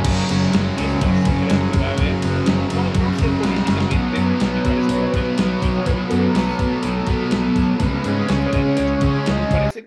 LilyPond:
<<
  \new Staff \with { instrumentName = "Soft synth lead" } { \time 4/4 \key fis \dorian \tempo 4 = 124 r1 | r1 | r8 b'4. cis''8 b'4 cis''8 | b'8 a'4. a'4 a'4 |
b'4 cis''4 cis''4 dis''4 | }
  \new Staff \with { instrumentName = "Distorted electric guitar" } { \clef bass \time 4/4 \key fis \dorian <fis, cis fis>8 <cis fis>8 <fis, cis fis>8 <cis fis>8 <fis, cis fis>8 <fis, cis fis>8 <fis, cis fis>8 <cis fis>8 | <fis, cis fis>8 <cis fis>8 <fis, cis fis>8 <cis fis>8 <fis, cis fis>8 <fis, cis fis>8 <fis, cis fis>8 <cis fis>8 | <b, fis b>8 <fis b>8 <b, fis b>8 <fis b>4 <fis b>8 <b, fis b>4 | <b, fis b>8 <fis b>8 <b, fis b>8 <fis b>4 <fis b>8 <b, fis b>4 |
<cis gis cis'>8 <gis cis'>8 <cis gis cis'>8 <gis cis'>4 <gis cis'>8 <cis gis cis'>4 | }
  \new Staff \with { instrumentName = "Fingered electric bass" } { \clef bass \time 4/4 \key fis \dorian fis,,8 fis,,8 fis,,8 cis,8 fis,,8 fis,,8 fis,,8 fis,,8 | fis,,8 fis,,8 fis,,8 fis,,8 fis,8 fis,,8 b,,8 fis,,8 | b,,8 fis,8 b,,8 b,8 b,,8 b,8 b,,8 b,,8 | b,,8 fis,8 b,,8 b,8 b,,8 b,8 b,,8 b,,8 |
cis,8 gis,8 cis,8 cis8 cis,8 cis8 cis,8 cis,8 | }
  \new DrumStaff \with { instrumentName = "Drums" } \drummode { \time 4/4 <cymc bd cymr>8 cymr8 <cymr sn>8 cymr8 <bd cymr>8 <bd cymr>8 <cymr sn>8 <bd cymr>8 | <bd cymr>8 cymr8 <cymr sn>8 cymr8 <bd cymr>8 <bd cymr>8 <cymr sn>16 sn16 <cymr sn>16 sn16 | <hho bd>8 hho8 <hho sn>8 <hho bd>8 hho8 <hho bd>8 <hho sn>8 <hho bd>8 | <hho bd>8 hho8 <hho sn>8 <hho bd>8 hho8 <hho bd>8 <hho sn>8 <hho bd>8 |
<hho bd>8 hho8 <hho sn>8 <hho bd>8 hho8 <hho bd>8 <hho sn>8 <hho bd>8 | }
>>